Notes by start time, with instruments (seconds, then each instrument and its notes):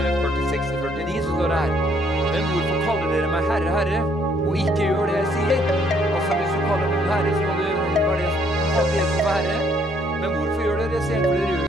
Already playing: analog synth pad C#2 C#3 F4 C5
0.97 analog synth pad D#2 D#3 G#4 C#5
4.26 analog synth pad F2 D#3 G4 G#4
4.67 synth pluck D#5
5.50 synth pluck C5
5.69 synth pluck C#5
5.91 synth pluck D#5
6.31 synth pluck F5
7.55 analog synth pad D#2 C#5
7.96 synth pluck D#5
8.78 synth pluck C5
8.99 synth pluck C#5
9.19 synth pluck D#5
9.60 synth pluck C#5
10.83 analog synth pad C#2 C#3 F4 C#5
11.24 synth pluck C#5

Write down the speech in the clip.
46-49 eh, så står det her Men hvorfor kaller dere meg Herre, Herre, og ikke gjør det jeg sier? Altså Hvis du kaller noen herre, så må du det var det, De kalte Jesus for herre. Men hvorfor gjør dere det, sier for dere gjør